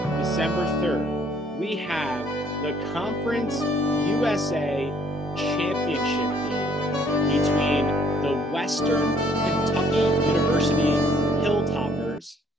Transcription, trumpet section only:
\new Staff \with { instrumentName = "Trumpet section" } { \time 3/4 \key g \lydian \tempo 4 = 104 fis'2~ fis'8 r8 | \tuplet 3/2 { d''4 b'8 b'4 g'8 } b'8 b'16 cis''16 | d''2~ d''8 r8 | \tuplet 3/2 { d''4 b'8 b'4 g'8 } b'8 b'16 cis''16 |
d''2~ d''8 r8 | \tuplet 3/2 { d''4 a'8 a'4 fis'8 } a'8 a'16 cis''16 | d''2~ d''8 r8 | }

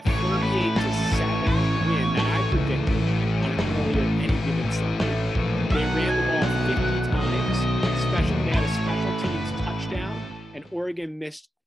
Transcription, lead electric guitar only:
\new Staff \with { instrumentName = "Lead electric guitar" } { \time 4/4 \key a \lydian \tempo 4 = 85 cis''8 b'8 a'8 cis''8 cis''4. r8 | r1 | fis''8 gis''8 fis''4 dis''4. r8 | cis''8 b'8 b'4 a'4. r8 | }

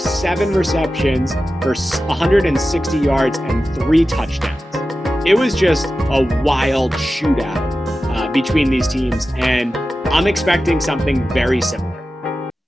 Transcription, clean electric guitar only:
\new Staff \with { instrumentName = "Clean electric guitar" } { \time 4/4 \key ees \mixolydian \tempo 4 = 96 <c'' ees''>16 r16 <aes' c''>16 <g' bes'>16 r8 <aes' c''>16 r16 <c'' ees''>16 r16 <c'' ees''>16 r16 <aes' c''>8 r8 | <bes' des''>16 r16 <aes' c''>16 <g' bes'>16 r8 <aes' c''>16 r16 <bes' des''>16 r16 <bes' des''>16 r8. <aes' c''>16 r16 | <bes' des''>16 r16 <aes' c''>16 <g' bes'>16 r8 <bes' des''>16 r16 <bes' ees''>16 r16 <c'' ees''>16 r16 <bes' des''>8 r8 | <c'' ees''>16 r16 <aes' c''>16 <g' bes'>16 r8 <aes' c''>16 r16 <c'' ees''>16 r16 <c'' ees''>16 r8. <aes' c''>16 r16 |
<c'' ees''>16 r16 <aes' c''>16 <g' bes'>16 r8 <aes' c''>16 r16 <c'' ees''>16 r16 <c'' ees''>16 r4 r16 | }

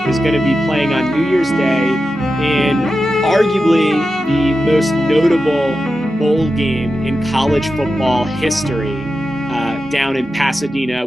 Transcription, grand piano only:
\new Staff \with { instrumentName = "Grand piano" } { \clef bass \time 6/8 \key cis \minor \tempo 4. = 56 cis,8 <e gis e'>4. <e gis e'>4 | bis,,8 <fis gis dis'>4. <fis gis dis'>4 | cis,8 <e gis cis'>4. <e gis cis'>4 | fis,,8 <fis a cis'>4 gis,,8 <fis gis bis>4 |
cis,8 <e gis cis'>4. <e gis cis'>4 | }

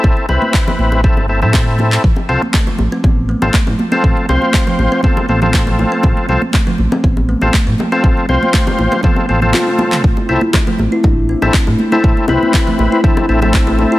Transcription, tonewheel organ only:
\new Staff \with { instrumentName = "Tonewheel organ" } { \time 4/4 \key f \lydian \tempo 4 = 120 <c' e' a'>8 <c' e' b'>4. <c' e' a'>8 <c' e' a'>16 <c' e' a'>4~ <c' e' a'>16 | r8 <c' f' a'>16 r2 <c' f' a'>16 r8. <c' f' a'>16~ | <c' f' a'>8 <c' f' c''>4. <c' f' a'>8 <c' f' a'>16 <c' f' a'>4~ <c' f' a'>16~ | <c' f' a'>8 <c' f' a'>16 r2 <c' f' a'>16 r8. <c' f' a'>16~ |
<c' f' a'>8 <c' f' c''>4. <c' f' a'>8 <c' f' a'>16 <c' f' a'>4~ <c' f' a'>16 | r8 <c' e' a'>16 r2 <c' e' a'>16 r8. <c' e' a'>16~ | <c' e' a'>8 <c' e' b'>4. <c' e' a'>8 <c' e' a'>16 <c' e' a'>4~ <c' e' a'>16 | }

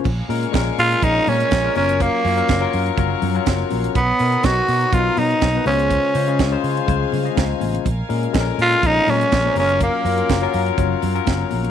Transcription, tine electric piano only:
\new Staff \with { instrumentName = "Tine electric piano" } { \time 4/4 \key bes \minor \tempo 4 = 123 << { r1 | r2. f''4 | r1 | r2. bes''8 aes''8~ |
aes''8 r2. r8 | r1 | } \\ { r8 <bes, aes des' bes'>8 <bes, aes des' bes'>4 <bes, aes c' des' bes'>4 r16 <bes, aes des' bes'>16 <ges des' f' bes'>8~ | <ges des' f' bes'>8 <ges des' f' des''>16 <ges des' f' bes'>8 <ges des' f' bes'>8. <ges des' f' bes'>8. <ges des' f' bes'>4~ <ges des' f' bes'>16 | r8 <b, b dis' ais'>8 <b, b dis' fis'>4 <b, b dis' ais'>4 r16 <b, b dis' b'>16 <des aes e' f' c''>8~ | <des aes e' f' c''>8 <des aes f' c''>16 <des aes f' aes'>8 <des aes f' c''>8. <des aes f' c''>8. <des aes f' ees''>4~ <des aes f' ees''>16 |
r8 <bes, aes des' bes'>8 <bes, aes des' a' bes'>4 <bes, aes c' des' bes'>4 r16 <bes, aes des' c''>16 <ges des' f' bes'>8~ | <ges des' f' bes'>8 <ges des' f' bes'>16 <ges des' f' bes'>8 <ges des' f' bes'>8. <ges des' f' des''>8. <ges des' f' bes'>4~ <ges des' f' bes'>16 | } >> }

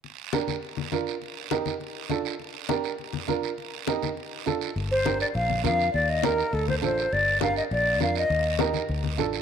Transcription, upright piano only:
\new Staff \with { instrumentName = "Upright piano" } { \time 4/4 \key g \minor \tempo 4 = 203 r4 <d' g' bes'>8 r4. <d' f' bes'>8 r8 | r4 <ees' g' bes'>8 r4. <d' f' a'>8 r8 | r4 <d' g' bes'>8 r4. <d' f' bes'>8 r8 | r4 <ees' g' bes'>8 r4. <d' f' a'>8 r8 |
r4 <d' g' bes'>8 r4. <d' f' bes'>8 r8 | r4 <ees' g' bes'>8 r4. <d' f' a'>8 r8 | r4 <d' g' bes'>8 r4. <d' f' bes'>8 r8 | r4 <ees' g' bes'>8 r4. <d' f' a'>8 r8 | }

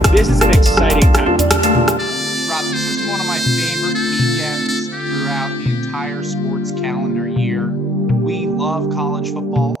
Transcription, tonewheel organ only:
\new Staff \with { instrumentName = "Tonewheel organ" } { \time 4/4 \key d \minor \tempo 4 = 123 <g bes d' f' a'>16 r8 <g bes d' f' a'>8 <g bes d' f' a'>8. <g bes d' f' a'>8 <g bes d' f' a'>16 r8 <g bes d' f' a'>8. | r1 | r1 | r1 |
r1 | }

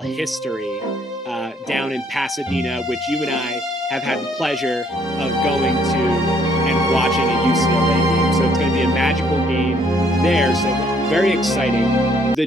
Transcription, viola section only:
\new Staff \with { instrumentName = "Viola section" } { \time 3/4 \key c \phrygian \tempo 4 = 74 << { r4 c'4 c'4 | r4 c'4 c'4 | cis'2. | c'2.~ |
c'4 des'4 c'4 | } \\ { r4 g4 g4 | r4 aes4 aes4 | g2.~ | g2. |
aes2 bes4 | } >> }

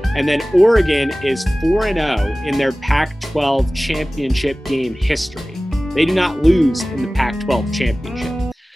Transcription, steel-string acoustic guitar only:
\new Staff \with { instrumentName = "Steel-string acoustic guitar" } { \clef bass \time 4/4 \key g \major \tempo 4 = 169 << { g'4. d'4 g'4. | gis'4. b4 gis'4 gis8 | e'4. c'4 e'4 a8 | fis'4. fis'4 fis'4. |
d'8 g'4 d'8 b8 g'4. | b8 gis'4 b8 gis8 gis'4 b8 | } \\ { <g, d>4 d4 g,4 g,8 fis,8 | e,4 e4 b,4 e4 | a,4 e4 e,4 e4 | d4 a4 a,4 e8 fis8 |
g,4 d4 g,4 g,8 fis,8 | e,4 e4 b,4 e4 | } >> }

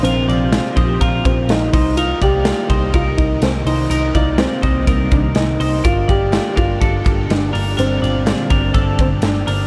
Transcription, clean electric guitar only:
\new Staff \with { instrumentName = "Clean electric guitar" } { \time 4/4 \key c \dorian \tempo 4 = 124 <f' bes'>8 <f' d''>4 <ees' c''>8 <f' bes'>4. <ees' c''>8 | <ees' bes'>8 <f' d''>4 <ees' c''>8 <ees' bes'>4. <ees' c''>8 | <ees' bes'>8 <f' d''>4 <ees' c''>8 <ees' bes'>4. <ees' c''>8 | <d' bes'>8 <f' d''>4 <d' bes'>8 <d' a'>4. <d' bes'>8 |
<d' bes'>8 <f' d''>4 <d' bes'>8 <d' a'>4. <d' bes'>8 | }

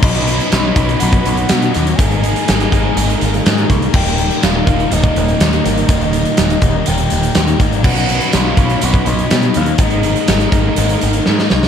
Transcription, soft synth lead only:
\new Staff \with { instrumentName = "Soft synth lead" } { \time 4/4 \key ees \major \tempo 4 = 123 dis''4 dis''4 fis''2 | aes''2.~ aes''8 r8 | g''4 f''4 ees''2 | ees''2 g''4. r8 |
fis''4 f''4 fis''8 dis''4 f''8 | ees''2. r8 ees''8 | }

